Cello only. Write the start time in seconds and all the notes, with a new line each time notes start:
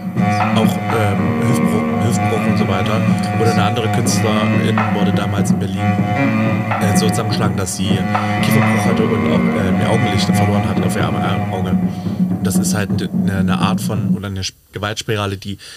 0.18 G#2
0.42 A2
0.67 G#2
1.16 D#2
1.88 G#2
2.11 G#2
2.36 A2
2.59 G#2
2.85 A2
3.09 G#2
3.81 G#2
4.06 G#2
4.31 A2
4.79 G#2
5.76 G#2
5.99 G#2
6.16 C#3
6.24 A2
6.64 A2
6.71 G#2
7.84 A2
7.92 G#2
8.41 A2
8.76 G#2
8.87 D#2
9.59 G#2
10.30 G#2
10.53 G#2
10.60 A2
10.68 G#2
10.76 A2
10.83 G#2
10.91 A2
10.98 G#2
11.06 A2
11.12 G#2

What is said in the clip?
auch ähm, Hüftbruch, Hüftbruch und so weiter. Mhm, Oder eine andere Künstlerin wurde damals in Berlin so zusammengeschlagen, dass sie Kieferbruch hatte und auch ähm, ihr Augenlicht verloren hat auf ihr Au- Auge. Und das ist halt eine, eine Art von oder eine Sp- Gewaltspirale, die